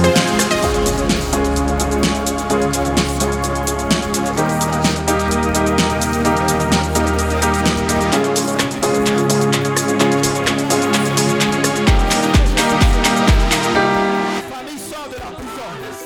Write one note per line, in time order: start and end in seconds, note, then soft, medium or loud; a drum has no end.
0.00 0.65 F3 loud
0.00 0.62 G#3 medium
0.00 0.48 G#3 medium
0.00 0.65 C4 medium
0.00 0.48 C4 medium
0.00 0.63 F4 loud
0.00 0.48 F4 medium
0.00 0.59 G#4 medium
0.00 0.48 G#4 medium
0.00 0.48 C5 loud
0.00 0.59 F5 medium
0.00 0.59 C6 medium
0.00 closed hi-hat soft
0.04 shaker soft
0.16 snare loud
0.16 closed hi-hat medium
0.16 shaker medium
0.27 closed hi-hat soft
0.27 shaker soft
0.39 cross-stick medium
0.39 open hi-hat medium
0.39 shaker medium
0.51 0.60 G#3 loud
0.51 0.60 C4 loud
0.51 0.60 F4 medium
0.51 0.60 G#4 medium
0.51 0.60 D#5 loud
0.51 closed hi-hat soft
0.51 shaker soft
0.61 4.35 C#2 medium
0.61 1.29 C#3 medium
0.61 1.30 G#3 medium
0.61 0.95 G#3 medium
0.61 1.30 C#4 medium
0.61 0.95 C#4 medium
0.61 0.95 F4 medium
0.61 1.30 F4 medium
0.61 0.95 G#4 medium
0.61 4.34 G#4 medium
0.61 1.31 G#4 medium
0.61 0.95 C#5 loud
0.61 4.34 F5 medium
0.61 4.34 C#6 medium
0.61 closed hi-hat medium
0.61 impact medium
0.61 shaker soft
0.74 closed hi-hat soft
0.74 shaker soft
0.86 closed hi-hat medium
0.86 shaker medium
0.98 1.14 G#3 medium
0.98 1.14 C#4 medium
0.98 1.14 F4 medium
0.98 1.14 G#4 medium
0.98 1.14 C#5 medium
0.98 closed hi-hat soft
0.98 shaker soft
1.09 snare loud
1.09 closed hi-hat medium
1.09 shaker soft
1.21 closed hi-hat soft
1.21 shaker soft
1.32 1.77 C#3 medium
1.32 1.77 G#3 medium
1.32 1.77 C#4 medium
1.32 1.77 F4 medium
1.32 1.77 G#4 medium
1.32 1.77 G#4 loud
1.32 1.77 C#5 medium
1.32 closed hi-hat medium
1.32 shaker medium
1.44 closed hi-hat soft
1.44 shaker soft
1.56 closed hi-hat medium
1.56 shaker soft
1.68 closed hi-hat soft
1.68 shaker soft
1.78 2.47 C#3 medium
1.78 2.47 G#3 medium
1.78 2.12 G#3 loud
1.78 2.47 C#4 medium
1.78 2.12 C#4 medium
1.78 2.12 F4 medium
1.78 2.47 F4 medium
1.78 2.12 G#4 medium
1.78 2.48 G#4 medium
1.78 2.12 C#5 loud
1.78 closed hi-hat medium
1.78 shaker medium
1.91 closed hi-hat soft
1.91 shaker soft
2.03 snare loud
2.03 closed hi-hat medium
2.03 shaker soft
2.15 2.47 G#3 medium
2.15 2.47 C#4 medium
2.15 2.47 F4 medium
2.15 2.47 G#4 medium
2.15 2.47 C#5 medium
2.15 closed hi-hat soft
2.15 shaker soft
2.26 closed hi-hat medium
2.26 shaker medium
2.38 closed hi-hat soft
2.38 shaker soft
2.49 2.62 C#3 medium
2.49 2.62 G#3 medium
2.49 2.82 G#3 medium
2.49 2.82 C#4 medium
2.49 2.62 C#4 medium
2.49 2.82 F4 medium
2.49 2.63 F4 medium
2.49 2.82 G#4 medium
2.49 2.63 G#4 loud
2.49 2.82 C#5 loud
2.49 closed hi-hat medium
2.49 shaker soft
2.62 closed hi-hat soft
2.62 shaker soft
2.73 closed hi-hat medium
2.73 shaker medium
2.85 3.02 G#3 medium
2.85 3.02 C#4 medium
2.85 3.02 F4 medium
2.85 3.02 G#4 medium
2.85 3.02 C#5 medium
2.85 closed hi-hat soft
2.85 shaker soft
2.97 snare loud
2.97 closed hi-hat medium
2.97 shaker soft
3.09 closed hi-hat soft
3.09 shaker soft
3.19 4.34 C#3 medium
3.19 4.34 G#3 medium
3.19 3.64 G#3 medium
3.19 4.35 C#4 medium
3.19 3.64 C#4 medium
3.19 3.64 F4 medium
3.19 4.35 F4 medium
3.19 3.64 G#4 medium
3.19 4.35 G#4 medium
3.19 3.64 C#5 medium
3.19 closed hi-hat medium
3.19 shaker medium
3.32 closed hi-hat soft
3.32 shaker soft
3.44 closed hi-hat medium
3.44 shaker soft
3.55 closed hi-hat soft
3.55 shaker soft
3.67 4.00 G#3 medium
3.67 4.00 C#4 medium
3.67 3.99 F4 medium
3.67 4.00 G#4 medium
3.67 4.00 C#5 loud
3.67 closed hi-hat medium
3.67 shaker medium
3.79 closed hi-hat soft
3.79 shaker soft
3.91 snare loud
3.91 closed hi-hat medium
3.91 shaker soft
4.02 4.35 G#3 medium
4.02 4.35 C#4 medium
4.02 4.35 F4 medium
4.02 4.35 G#4 medium
4.02 4.35 C#5 medium
4.02 closed hi-hat soft
4.02 shaker soft
4.14 closed hi-hat medium
4.14 shaker medium
4.26 closed hi-hat soft
4.26 shaker soft
4.36 8.10 D#2 medium
4.36 5.04 G3 medium
4.36 5.05 A#3 medium
4.36 4.70 A#3 medium
4.36 4.70 D#4 medium
4.36 5.05 D#4 medium
4.36 4.70 G4 medium
4.36 5.06 G4 medium
4.36 4.70 A#4 medium
4.36 8.09 A#4 medium
4.36 4.70 D#5 medium
4.36 8.09 G5 medium
4.36 6.23 D#6 medium
4.36 closed hi-hat medium
4.36 riser medium
4.36 shaker soft
4.49 closed hi-hat soft
4.49 shaker soft
4.61 closed hi-hat medium
4.61 shaker medium
4.73 4.89 A#3 medium
4.73 4.89 D#4 medium
4.73 4.89 G4 medium
4.73 4.89 A#4 medium
4.73 4.89 D#5 loud
4.73 closed hi-hat soft
4.73 shaker soft
4.84 snare loud
4.84 closed hi-hat medium
4.84 shaker soft
4.96 closed hi-hat soft
4.96 shaker soft
5.07 5.51 G3 medium
5.07 5.52 A#3 medium
5.07 5.52 D#4 medium
5.07 5.52 G4 medium
5.07 5.52 G4 loud
5.07 5.52 A#4 medium
5.07 5.52 D#5 medium
5.07 closed hi-hat medium
5.07 shaker medium
5.19 closed hi-hat soft
5.19 shaker soft
5.31 closed hi-hat medium
5.31 shaker soft
5.43 closed hi-hat soft
5.43 shaker soft
5.53 6.22 G3 medium
5.53 6.22 A#3 medium
5.53 5.87 A#3 medium
5.53 5.87 D#4 medium
5.53 6.22 D#4 medium
5.53 5.87 G4 medium
5.53 6.23 G4 medium
5.53 5.87 A#4 medium
5.53 5.87 D#5 loud
5.53 closed hi-hat medium
5.53 shaker medium
5.66 closed hi-hat soft
5.66 shaker soft
5.78 snare loud
5.78 closed hi-hat medium
5.78 shaker soft
5.90 6.22 A#3 medium
5.90 6.22 D#4 medium
5.90 6.22 G4 medium
5.90 6.22 A#4 medium
5.90 6.22 D#5 medium
5.90 closed hi-hat soft
5.90 shaker soft
6.01 closed hi-hat medium
6.01 shaker medium
6.13 closed hi-hat soft
6.13 shaker soft
6.24 6.37 G3 medium
6.24 6.37 A#3 medium
6.24 6.57 A#3 medium
6.24 6.57 D#4 medium
6.24 6.37 D#4 medium
6.24 6.57 G4 medium
6.24 6.38 G4 loud
6.24 6.57 A#4 medium
6.24 6.57 D#5 medium
6.24 8.11 F6 medium
6.24 closed hi-hat medium
6.24 shaker soft
6.37 closed hi-hat soft
6.37 shaker soft
6.48 closed hi-hat medium
6.48 shaker medium
6.60 6.77 A#3 medium
6.60 6.77 D#4 medium
6.60 6.77 G4 medium
6.60 6.77 A#4 medium
6.60 6.77 D#5 loud
6.60 closed hi-hat soft
6.60 shaker soft
6.72 snare loud
6.72 closed hi-hat medium
6.72 shaker soft
6.83 closed hi-hat soft
6.83 shaker soft
6.95 7.39 G3 medium
6.95 7.40 A#3 medium
6.95 7.39 A#3 medium
6.95 7.39 D#4 medium
6.95 7.40 D#4 medium
6.95 7.39 G4 medium
6.95 7.40 G4 medium
6.95 7.39 A#4 medium
6.95 7.39 D#5 medium
6.95 closed hi-hat medium
6.95 shaker medium
7.07 closed hi-hat soft
7.07 shaker soft
7.19 closed hi-hat medium
7.19 shaker soft
7.30 closed hi-hat soft
7.30 shaker soft
7.41 7.86 G3 medium
7.41 7.86 A#3 medium
7.41 7.74 A#3 loud
7.41 7.74 D#4 medium
7.41 7.86 D#4 medium
7.41 7.74 G4 medium
7.41 7.86 G4 loud
7.41 7.74 A#4 medium
7.41 7.74 D#5 loud
7.41 closed hi-hat medium
7.41 shaker medium
7.54 closed hi-hat soft
7.54 shaker soft
7.65 snare loud
7.65 closed hi-hat medium
7.65 shaker soft
7.77 8.10 A#3 medium
7.77 8.10 D#4 medium
7.77 8.10 G4 medium
7.77 8.10 A#4 medium
7.77 8.10 D#5 medium
7.77 closed hi-hat soft
7.77 shaker soft
7.88 8.09 G3 medium
7.88 8.10 A#3 medium
7.88 8.10 D#4 medium
7.88 8.10 G4 medium
7.88 closed hi-hat medium
7.88 shaker medium
8.01 closed hi-hat soft
8.01 shaker soft
8.11 8.79 C#3 medium
8.11 11.84 C#3 medium
8.11 8.80 G#3 medium
8.11 8.45 G#3 medium
8.11 11.84 G#3 medium
8.11 8.45 C#4 medium
8.11 8.80 C#4 medium
8.11 8.45 F4 medium
8.11 11.84 F4 medium
8.11 8.80 F4 medium
8.11 8.45 G#4 medium
8.11 8.81 G#4 medium
8.11 8.45 C#5 loud
8.11 clap soft
8.11 closed hi-hat medium
8.11 riser medium
8.11 shaker soft
8.24 closed hi-hat soft
8.24 shaker soft
8.36 open hi-hat medium
8.36 shaker medium
8.48 8.64 G#3 medium
8.48 8.64 C#4 medium
8.48 8.64 F4 medium
8.48 8.64 G#4 medium
8.48 8.64 C#5 loud
8.48 closed hi-hat soft
8.48 shaker soft
8.59 cross-stick medium
8.59 clap soft
8.59 closed hi-hat medium
8.59 shaker soft
8.71 closed hi-hat soft
8.71 shaker soft
8.82 9.27 C#3 loud
8.82 9.27 G#3 medium
8.82 9.27 C#4 medium
8.82 9.27 F4 medium
8.82 9.27 G#4 medium
8.82 9.27 G#4 loud
8.82 9.27 C#5 medium
8.82 open hi-hat medium
8.82 shaker medium
8.94 closed hi-hat soft
8.94 shaker soft
9.06 clap medium
9.06 closed hi-hat medium
9.06 shaker soft
9.18 closed hi-hat soft
9.18 shaker soft
9.28 9.97 C#3 medium
9.28 9.97 G#3 medium
9.28 9.62 G#3 loud
9.28 9.97 C#4 medium
9.28 9.62 C#4 medium
9.28 9.62 F4 medium
9.28 9.97 F4 medium
9.28 9.62 G#4 medium
9.28 9.98 G#4 medium
9.28 9.62 C#5 loud
9.28 open hi-hat loud
9.28 shaker medium
9.41 closed hi-hat soft
9.41 shaker soft
9.53 clap medium
9.53 closed hi-hat medium
9.53 shaker soft
9.65 9.97 G#3 medium
9.65 9.97 C#4 medium
9.65 9.97 F4 medium
9.65 9.97 G#4 medium
9.65 9.97 C#5 loud
9.65 closed hi-hat soft
9.65 shaker soft
9.77 cross-stick medium
9.77 open hi-hat medium
9.77 shaker medium
9.88 closed hi-hat soft
9.88 shaker soft
9.99 10.12 C#3 loud
9.99 10.12 G#3 medium
9.99 10.32 G#3 medium
9.99 10.12 C#4 medium
9.99 10.32 C#4 medium
9.99 10.32 F4 medium
9.99 10.13 F4 medium
9.99 10.32 G#4 medium
9.99 10.13 G#4 loud
9.99 10.32 C#5 loud
9.99 clap medium
9.99 closed hi-hat medium
9.99 shaker soft
10.12 closed hi-hat soft
10.12 shaker soft
10.23 open hi-hat loud
10.23 shaker medium
10.35 10.52 G#3 medium
10.35 10.52 C#4 medium
10.35 10.52 F4 medium
10.35 10.52 G#4 medium
10.35 10.52 C#5 loud
10.35 closed hi-hat soft
10.35 shaker soft
10.47 cross-stick medium
10.47 clap medium
10.47 closed hi-hat medium
10.47 shaker soft
10.59 closed hi-hat soft
10.59 shaker soft
10.69 11.84 C#3 medium
10.69 11.84 G#3 medium
10.69 11.14 G#3 medium
10.69 11.14 C#4 medium
10.69 11.85 C#4 medium
10.69 11.14 F4 medium
10.69 11.85 F4 medium
10.69 11.14 G#4 medium
10.69 11.85 G#4 medium
10.69 11.14 C#5 medium
10.69 open hi-hat loud
10.69 shaker medium
10.82 closed hi-hat soft
10.82 shaker soft
10.94 clap medium
10.94 closed hi-hat medium
10.94 shaker soft
11.05 closed hi-hat soft
11.05 shaker soft
11.17 11.49 G#3 loud
11.17 11.49 C#4 medium
11.17 11.49 F4 medium
11.17 11.49 G#4 medium
11.17 11.49 C#5 loud
11.17 open hi-hat loud
11.17 shaker medium
11.29 closed hi-hat soft
11.29 shaker soft
11.41 clap medium
11.41 closed hi-hat medium
11.41 shaker soft
11.52 11.85 G#3 medium
11.52 11.85 C#4 medium
11.52 11.85 F4 medium
11.52 11.85 G#4 medium
11.52 11.85 C#5 medium
11.52 closed hi-hat soft
11.52 shaker soft
11.64 cross-stick medium
11.64 open hi-hat medium
11.64 shaker medium
11.76 closed hi-hat soft
11.76 shaker soft
11.86 13.73 D#3 medium
11.86 12.54 G3 medium
11.86 12.55 A#3 medium
11.86 12.20 A#3 medium
11.86 13.73 A#3 medium
11.86 12.20 D#4 medium
11.86 12.55 D#4 medium
11.86 12.20 G4 medium
11.86 13.73 G4 medium
11.86 12.56 G4 loud
11.86 12.20 A#4 medium
11.86 12.20 D#5 loud
11.86 kick loud
11.86 clap medium
11.86 closed hi-hat medium
11.86 shaker soft
11.99 closed hi-hat soft
11.99 shaker soft
12.11 clap medium
12.11 open hi-hat loud
12.11 shaker medium
12.23 12.39 A#3 medium
12.23 12.39 D#4 medium
12.23 12.39 G4 medium
12.23 12.39 A#4 medium
12.23 12.39 D#5 loud
12.23 closed hi-hat soft
12.23 shaker soft
12.34 kick loud
12.34 clap medium
12.34 closed hi-hat medium
12.34 shaker soft
12.46 closed hi-hat soft
12.46 shaker soft
12.57 13.02 G3 loud
12.57 13.02 A#3 medium
12.57 13.02 D#4 medium
12.57 13.02 G4 medium
12.57 13.02 G4 loud
12.57 13.02 A#4 medium
12.57 13.02 D#5 medium
12.57 clap medium
12.57 open hi-hat loud
12.57 shaker medium
12.69 closed hi-hat soft
12.69 shaker soft
12.81 kick loud
12.81 clap medium
12.81 closed hi-hat medium
12.81 shaker soft
12.93 closed hi-hat soft
12.93 shaker soft
13.03 13.72 G3 medium
13.03 13.72 A#3 medium
13.03 13.37 A#3 loud
13.03 13.37 D#4 medium
13.03 13.72 D#4 medium
13.03 13.37 G4 medium
13.03 13.73 G4 medium
13.03 13.37 A#4 medium
13.03 13.37 D#5 loud
13.03 clap medium
13.03 open hi-hat loud
13.03 shaker medium
13.16 closed hi-hat soft
13.16 shaker soft
13.28 kick loud
13.28 clap medium
13.28 closed hi-hat medium
13.28 shaker soft
13.40 13.72 A#3 medium
13.40 13.72 D#4 medium
13.40 13.72 G4 medium
13.40 13.72 A#4 medium
13.40 13.72 D#5 medium
13.40 closed hi-hat soft
13.40 shaker soft
13.52 clap medium
13.52 open hi-hat medium
13.52 shaker medium
13.63 closed hi-hat soft
13.63 shaker soft
13.74 13.87 G3 medium
13.74 13.87 A#3 medium
13.74 13.88 D#4 medium
13.74 13.88 G4 loud
13.74 noise sweep medium